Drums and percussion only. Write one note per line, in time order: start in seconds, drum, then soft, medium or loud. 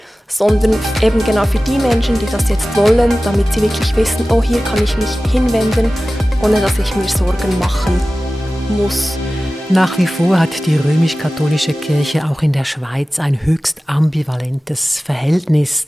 0.49 kick loud
0.49 closed hi-hat medium
0.49 tambourine medium
0.61 closed hi-hat soft
0.61 tambourine soft
0.73 open hi-hat loud
0.84 tambourine medium
0.96 kick loud
0.96 clap loud
0.96 closed hi-hat medium
0.96 tambourine medium
1.08 closed hi-hat soft
1.08 tambourine soft
1.20 open hi-hat loud
1.32 closed hi-hat soft
1.32 tambourine medium
1.44 kick loud
1.44 closed hi-hat medium
1.44 tambourine medium
1.56 cross-stick medium
1.56 closed hi-hat soft
1.56 tambourine soft
1.68 open hi-hat loud
1.80 closed hi-hat soft
1.80 tambourine medium
1.91 kick loud
1.91 clap loud
1.91 closed hi-hat medium
1.91 tambourine medium
2.03 cross-stick medium
2.03 closed hi-hat soft
2.03 tambourine soft
2.15 open hi-hat loud
2.27 cross-stick medium
2.27 closed hi-hat soft
2.27 tambourine medium
2.39 kick loud
2.39 closed hi-hat medium
2.39 tambourine medium
2.51 cross-stick medium
2.51 closed hi-hat soft
2.51 tambourine soft
2.63 open hi-hat loud
2.75 closed hi-hat soft
2.75 tambourine medium
2.87 kick loud
2.87 clap loud
2.87 closed hi-hat medium
2.87 tambourine medium
2.99 closed hi-hat soft
2.99 tambourine soft
3.11 cross-stick medium
3.11 open hi-hat loud
3.23 closed hi-hat soft
3.23 tambourine medium
3.34 kick loud
3.34 closed hi-hat medium
3.34 tambourine medium
3.46 closed hi-hat soft
3.46 tambourine soft
3.58 open hi-hat loud
3.70 clap soft
3.70 closed hi-hat soft
3.70 tambourine medium
3.82 kick loud
3.82 clap loud
3.82 closed hi-hat medium
3.82 tambourine medium
3.94 closed hi-hat soft
3.94 tambourine soft
4.06 cross-stick medium
4.06 open hi-hat loud
4.18 closed hi-hat soft
4.18 tambourine medium
4.30 kick loud
4.30 closed hi-hat medium
4.30 tambourine medium
4.42 closed hi-hat soft
4.42 tambourine soft
4.53 open hi-hat loud
4.65 closed hi-hat soft
4.65 tambourine medium
4.77 kick loud
4.77 clap loud
4.77 closed hi-hat medium
4.77 tambourine medium
4.89 closed hi-hat soft
4.89 tambourine soft
5.01 open hi-hat loud
5.13 closed hi-hat soft
5.13 tambourine medium
5.25 kick loud
5.25 closed hi-hat medium
5.25 tambourine medium
5.37 cross-stick medium
5.37 closed hi-hat soft
5.37 tambourine soft
5.49 open hi-hat loud
5.61 closed hi-hat soft
5.61 tambourine medium
5.72 kick loud
5.72 clap loud
5.72 closed hi-hat medium
5.72 tambourine medium
5.84 cross-stick medium
5.84 closed hi-hat soft
5.84 tambourine soft
5.96 open hi-hat loud
6.08 cross-stick medium
6.08 closed hi-hat soft
6.08 tambourine medium
6.20 kick loud
6.20 closed hi-hat medium
6.20 tambourine medium
6.32 cross-stick medium
6.32 closed hi-hat soft
6.32 tambourine soft
6.44 open hi-hat loud
6.56 tambourine medium
6.67 kick loud
6.67 clap loud
6.67 closed hi-hat medium
6.67 tambourine medium
6.79 closed hi-hat soft
6.79 tambourine soft
6.91 cross-stick medium
6.91 open hi-hat loud
7.03 closed hi-hat soft
7.03 tambourine medium
7.15 kick loud
7.15 closed hi-hat medium
7.15 tambourine medium
7.27 closed hi-hat soft
7.27 tambourine soft
7.39 open hi-hat loud
7.51 clap soft
7.51 tambourine medium
7.63 kick loud
7.63 clap loud
7.63 closed hi-hat medium
7.63 tambourine medium
7.75 closed hi-hat soft
7.75 tambourine soft
7.87 kick loud
7.87 crash medium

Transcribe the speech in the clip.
sondern eben genau für die Menschen, die das jetzt wollen, damit sie wirklich wissen, oh, hier kann ich mich hinwenden, ohne dass ich mir Sorgen machen muss. Nach wie vor hat die römisch-katholische Kirche auch in der Schweiz ein höchst ambivalentes Verhältnis